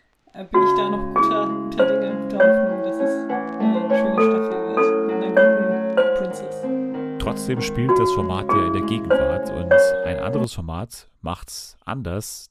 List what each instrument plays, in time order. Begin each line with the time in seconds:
0.54 nylon-string guitar C#3, toy piano F#4
0.87 nylon-string guitar G#3
1.16 nylon-string guitar E4, toy piano G#4
1.49 nylon-string guitar G#3
1.79 nylon-string guitar C#4, toy piano C5
2.09 nylon-string guitar G#3
2.40 nylon-string guitar A2, toy piano C#5
2.69 nylon-string guitar E3
3.00 nylon-string guitar C#4
3.29 nylon-string guitar E3 F#5
3.60 nylon-string guitar A3 E5
3.75 nylon-string guitar C5
3.89 nylon-string guitar E3 C#5
4.18 nylon-string guitar A2, toy piano A4
4.50 nylon-string guitar F#3
4.77 nylon-string guitar C#4, toy piano A4
5.09 nylon-string guitar F#3
5.37 nylon-string guitar A3, toy piano C#5
5.71 nylon-string guitar F#3
5.97 nylon-string guitar G#2, toy piano C5
6.30 nylon-string guitar D#3
6.63 nylon-string guitar C4
6.94 nylon-string guitar D#3
7.26 nylon-string guitar G#3
7.56 nylon-string guitar D#3
7.89 nylon-string guitar C#3, toy piano F#4
8.20 nylon-string guitar G#3
8.49 nylon-string guitar E4, toy piano G#4
8.82 nylon-string guitar G#3
9.10 nylon-string guitar C#4, toy piano C5
9.42 nylon-string guitar G#3
9.71 nylon-string guitar F#2, toy piano C#5
10.03 nylon-string guitar C#3
10.33 nylon-string guitar A3